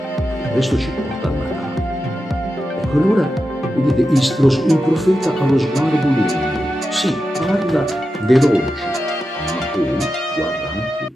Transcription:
Already playing: analog synth bass F1, string quartet G3 C4 F4 A4, felt piano C5, soft synth lead D#5
0.04 synth arpeggio sound G5
0.17 felt piano C4, synth arpeggio sound G4, kick
0.31 synth arpeggio sound G4
0.44 felt piano C5, soft synth lead D5, synth arpeggio sound G5, mid tom
0.58 synth arpeggio sound D4
0.71 felt piano C4, soft synth lead C5, synth arpeggio sound D5, kick
0.85 synth arpeggio sound G3
0.98 felt piano A3, synth arpeggio sound G4
1.11 synth arpeggio sound G5
1.24 felt piano C4, synth arpeggio sound G4, kick, mid tom
1.37 synth arpeggio sound F4
1.50 felt piano F3, synth arpeggio sound G4, soft synth lead F5
1.64 synth arpeggio sound G5
1.77 felt piano F3, synth arpeggio sound G4, kick
1.90 synth arpeggio sound G4
2.04 felt piano C5, synth arpeggio sound G5, mid tom
2.17 synth arpeggio sound D4
2.30 felt piano C4, synth arpeggio sound D5, kick
2.44 synth arpeggio sound G3
2.57 synth arpeggio sound G4, felt piano C5, soft synth lead D5
2.70 synth arpeggio sound G5
2.83 felt piano C4, synth arpeggio sound G4, soft synth lead C5, kick, mid tom
2.97 synth arpeggio sound F4
3.10 felt piano A3, synth arpeggio sound D5
3.24 synth arpeggio sound G4
3.37 felt piano C4, synth arpeggio sound F4, kick
3.50 synth arpeggio sound G4
3.63 felt piano F3, synth arpeggio sound G4, soft synth lead C5, mid tom
3.77 synth arpeggio sound D4
3.90 analog synth bass D2, felt piano F#3, string quartet F#3, synth arpeggio sound D5, kick
4.03 synth arpeggio sound F#3
4.09 string quartet A3
4.16 synth arpeggio sound F#4, felt piano D5, mid tom, shaker
4.30 synth arpeggio sound F#5
4.43 felt piano D4, synth arpeggio sound F#4, kick
4.57 synth arpeggio sound F#4
4.65 string quartet D4
4.69 string quartet F#4, synth arpeggio sound F#4, soft synth lead A#4, felt piano D5, shaker
4.83 synth arpeggio sound F#5
4.96 felt piano F#3, soft synth lead A4, synth arpeggio sound D5, kick, mid tom
5.10 synth arpeggio sound F#3
5.23 synth arpeggio sound F#4, felt piano D5, shaker
5.36 synth arpeggio sound F#5
5.49 felt piano D4, synth arpeggio sound F#4, kick
5.63 synth arpeggio sound F#4
5.76 synth arpeggio sound F#4, felt piano D5, soft synth lead F#5, mid tom, shaker
5.90 synth arpeggio sound F#5
6.03 felt piano F#3, synth arpeggio sound D5, kick
6.16 synth arpeggio sound F#3
6.29 synth arpeggio sound F#4, felt piano D5, shaker
6.43 synth arpeggio sound F#5
6.55 felt piano D4, synth arpeggio sound F#4, kick, mid tom
6.69 synth arpeggio sound F#4
6.82 synth arpeggio sound F#4, felt piano D5, soft synth lead D#5, shaker
6.96 synth arpeggio sound F#5
7.08 felt piano F#3, synth arpeggio sound D5, soft synth lead D5, kick
7.22 synth arpeggio sound F#3
7.35 synth arpeggio sound F#4, felt piano D5, mid tom, shaker
7.48 synth arpeggio sound F#5
7.61 felt piano D4, synth arpeggio sound F#4, kick
7.75 synth arpeggio sound F#4
7.88 synth arpeggio sound F#4, felt piano D5, soft synth lead F5, shaker
8.02 synth arpeggio sound F#5
8.14 analog synth bass C2, felt piano F3, string quartet F3, synth arpeggio sound D5, kick, mid tom
8.29 synth arpeggio sound F3
8.40 string quartet A#3, synth arpeggio sound F4, felt piano D5, shaker
8.46 string quartet G4
8.55 synth arpeggio sound F5
8.67 felt piano F3, synth arpeggio sound D5, kick
8.82 synth arpeggio sound F3
8.94 synth arpeggio sound F4, felt piano D5, soft synth lead D#5, mid tom, shaker
9.08 string quartet D#4, synth arpeggio sound F5
9.21 felt piano F3, soft synth lead D5, synth arpeggio sound D5, kick
9.35 synth arpeggio sound F3
9.47 synth arpeggio sound F4, felt piano D5, shaker
9.62 synth arpeggio sound F5
9.74 felt piano F3, synth arpeggio sound D5, kick, mid tom
9.88 synth arpeggio sound F3
10.00 synth arpeggio sound F4, felt piano D5, soft synth lead D#5, shaker
10.14 synth arpeggio sound F5

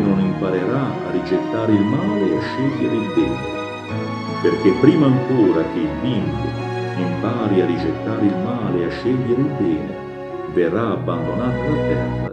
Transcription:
Already playing: grand piano D#2 A#2, harp D#3 F#3 D#4 G#4, viola section F#3 D#4, cello section F4, violin section D#5 G#5
0.03 violin section D#4
0.20 violin section A#3, grand piano A#3, harp A#4
0.39 violin section D#4
0.56 grand piano D#4, violin section F#4, harp D#5
0.60 violin section F#5
0.75 violin section D#4
0.95 grand piano F#3, violin section A#3
1.13 violin section D#4
1.31 harp D#4, grand piano D#4, violin section F#4 A#5
1.49 violin section D#4
1.69 harp G#2, grand piano G#2, violin section A#3 B5, cello section D#4
1.87 violin section B3
2.06 grand piano D#3, harp B3, violin section D#4
2.24 violin section G#4
2.43 grand piano A#3, violin section D#4, harp D#4
2.62 violin section B3
2.78 violin section A#3 D#6, grand piano D#4, cello section B4, harp A#5
2.98 violin section B3
3.16 harp D#4, violin section D#4, grand piano G#4
3.35 violin section G#4
3.52 harp G#3, violin section D#4, grand piano D#4
3.70 violin section B3
3.90 grand piano A2, harp A2, viola section E3 B3, violin section B3 C#5 C#6, cello section A4
4.07 violin section C#4
4.26 grand piano E3, harp B3, violin section E4
4.45 violin section A4
4.62 violin section E4
4.67 grand piano B3, harp C#4
4.83 violin section C#4
5.03 violin section B3 A5, grand piano C#4, cello section F#4, harp B4
5.23 violin section C#4
5.43 harp C#4, grand piano E4, violin section E4, cello section E4
5.63 violin section A4
5.81 harp B3, grand piano C#4, cello section D#4, violin section E4
5.99 violin section C#4
6.19 harp A#2, grand piano A#2, viola section F#3 C#4, violin section A#3 G#5, cello section C#4
6.38 violin section C#4
6.58 grand piano F#3, harp A#3, violin section F#4, cello section F#4
6.78 violin section A#4
6.99 grand piano A#3, harp C#4, cello section F4, violin section F#4
7.19 violin section C#4
7.39 violin section A#3 F#5, grand piano C#4, cello section F#4, harp A#4
7.59 violin section C#4
7.79 harp C#4, cello section D#4, violin section F#4, grand piano F#4
7.99 violin section A#4
8.19 harp A#3, grand piano C#4, cello section F4, violin section F#4
8.39 violin section C#4
8.60 grand piano C#2, harp C#3, violin section G#3 C#5, cello section F#4
8.82 violin section C#4
9.02 grand piano G#2, harp C#4, violin section F#4
9.24 violin section G#4
9.44 grand piano G#3, harp F#4, violin section F#4
9.67 violin section C#4
9.87 violin section G#3, grand piano C#4, viola section F#4, harp C#5
10.12 violin section C#4
10.29 viola section F4, harp F#4, grand piano F#4, violin section F#4
10.53 violin section G#4
10.71 harp C#4, grand piano C#4, viola section D#4, violin section F#4
10.94 harp B2, violin section C#4
10.98 harp G#3
11.03 harp D#4
11.08 harp F#4
11.12 double bass section B1, grand piano B1, cello section B2, french horn section B3, violin section D#4 G#4 B5, clarinet B4, viola section B4, flute section D#5
11.52 grand piano G#3
11.91 grand piano D#4

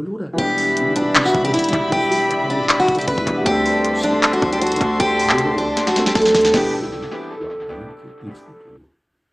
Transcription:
0.33 grand piano E3 G3
0.38 808-style bass E1, grand piano B3 D4, steel-string acoustic guitar G4, string section G4 D5 E5 B5, kick, closed hi-hat
0.44 grand piano G4
0.58 open hi-hat
0.77 closed hi-hat
0.96 steel-string acoustic guitar D4, closed hi-hat
1.15 clap, closed hi-hat
1.25 steel-string acoustic guitar F#4
1.35 808-style bass E1, kick, closed hi-hat
1.44 steel-string acoustic guitar G4, closed hi-hat
1.54 steel-string acoustic guitar E4, closed hi-hat
1.59 closed hi-hat
1.64 closed hi-hat
1.69 closed hi-hat
1.73 808-style bass E1, kick, closed hi-hat
1.92 808-style bass E1, steel-string acoustic guitar G4, kick, closed hi-hat
2.12 open hi-hat
2.31 closed hi-hat
2.50 steel-string acoustic guitar D4
2.69 clap, closed hi-hat
2.80 steel-string acoustic guitar F#4
2.88 808-style bass E1, kick, closed hi-hat
2.95 steel-string acoustic guitar G4, closed hi-hat
3.01 closed hi-hat
3.07 808-style bass E1, steel-string acoustic guitar B4, kick, closed hi-hat
3.18 808-style bass E1, kick
3.24 808-style bass E1, grand piano E3 G3 B3 D4, kick, closed hi-hat
3.30 grand piano G4
3.41 grand piano G3 A3
3.46 808-style bass D2, grand piano C4 D4, steel-string acoustic guitar G4, string section A4 A5 C6, kick, closed hi-hat
3.51 grand piano A4
3.66 open hi-hat
3.85 closed hi-hat
4.03 steel-string acoustic guitar D4, closed hi-hat
4.23 clap, closed hi-hat
4.33 steel-string acoustic guitar F#4
4.42 808-style bass D2, kick, closed hi-hat
4.53 steel-string acoustic guitar G4, closed hi-hat
4.61 steel-string acoustic guitar F#4, closed hi-hat
4.67 closed hi-hat
4.72 closed hi-hat
4.76 closed hi-hat
4.81 808-style bass D2, kick, closed hi-hat
5.00 808-style bass D2, steel-string acoustic guitar G4, kick, closed hi-hat
5.19 open hi-hat
5.29 clap
5.38 closed hi-hat
5.58 steel-string acoustic guitar D4
5.77 snare, closed hi-hat
5.87 steel-string acoustic guitar F#4, snare
5.94 grand piano G3 A3 C4 D4, snare, closed hi-hat
5.99 grand piano A4
6.06 steel-string acoustic guitar G4, snare
6.15 808-style bass D2, steel-string acoustic guitar A4, kick, snare, closed hi-hat
6.22 snare, closed hi-hat
6.28 closed hi-hat
6.35 808-style bass D2, snare, closed hi-hat
6.41 snare, closed hi-hat
6.47 closed hi-hat
6.54 808-style bass E1, grand piano E3 B3 D4 G4, string section E4 B4 D5 G5, steel-string acoustic guitar G4, kick, snare, crash

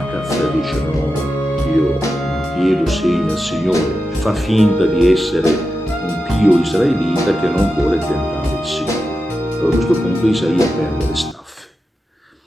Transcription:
Already playing: grand piano C#3, steel-string acoustic guitar C#3 G#3 F4, string section G#4 F5 C#6, alto saxophone D#5
0.08 fingered electric bass C#2
0.28 grand piano C#4 F4 G#4, steel-string acoustic guitar G#4, snare, closed hi-hat
0.72 fingered electric bass C#2, steel-string acoustic guitar G#3, kick, closed hi-hat
0.94 kick
1.13 fingered electric bass C#2, grand piano C#4 F4 G#4, alto saxophone C#5, closed hi-hat
1.58 kick, closed hi-hat
2.01 steel-string acoustic guitar G#3 F4 G#4, grand piano C#4 F4 G#4, alto saxophone F5, snare, closed hi-hat
2.43 fingered electric bass D#2, closed hi-hat
2.86 fingered electric bass G#1, steel-string acoustic guitar G#3, grand piano G#3, string section A#4 G#5 D#6, alto saxophone D#5, kick, closed hi-hat
3.29 steel-string acoustic guitar A#3, closed hi-hat
3.50 fingered electric bass G#1
3.72 grand piano D#4 G#4 A#4, steel-string acoustic guitar G#4, alto saxophone C5, snare, closed hi-hat
4.14 fingered electric bass G#1, steel-string acoustic guitar A#3, kick, closed hi-hat
4.36 kick
4.57 fingered electric bass G#1, grand piano D#4 G#4 A#4, alto saxophone A#4, closed hi-hat
5.01 kick, closed hi-hat
5.43 steel-string acoustic guitar A#3 D#4 G#4, grand piano D#4 G#4 A#4, snare, closed hi-hat
5.87 alto saxophone F5, kick, closed hi-hat
6.09 closed hi-hat
6.29 fingered electric bass D#2, grand piano D#3, steel-string acoustic guitar D#3, string section G4 F5, kick, closed hi-hat
6.51 closed hi-hat
6.72 steel-string acoustic guitar A#3, alto saxophone F5, closed hi-hat
6.93 fingered electric bass D#2
7.15 grand piano D#4 F4 G4, steel-string acoustic guitar G4, snare, closed hi-hat
7.58 fingered electric bass D#2, steel-string acoustic guitar A#3, kick, closed hi-hat
7.80 kick
8.01 fingered electric bass D#2, grand piano D#4 F4 G4, alto saxophone D#5, closed hi-hat
8.44 kick, closed hi-hat
8.87 steel-string acoustic guitar A#3 F4 G4, grand piano D#4 F4 G4, alto saxophone C5, snare, closed hi-hat
9.29 fingered electric bass A#1, alto saxophone A#4, closed hi-hat
9.51 closed hi-hat
9.72 fingered electric bass D#2, grand piano A#2, steel-string acoustic guitar D#3, string section G5, kick, closed hi-hat
9.93 closed hi-hat
10.15 steel-string acoustic guitar A#3, closed hi-hat
10.36 fingered electric bass D#2
10.58 grand piano D#4 F4 G4, steel-string acoustic guitar G4, snare, closed hi-hat
11.00 fingered electric bass D#2, steel-string acoustic guitar A#3, kick, closed hi-hat

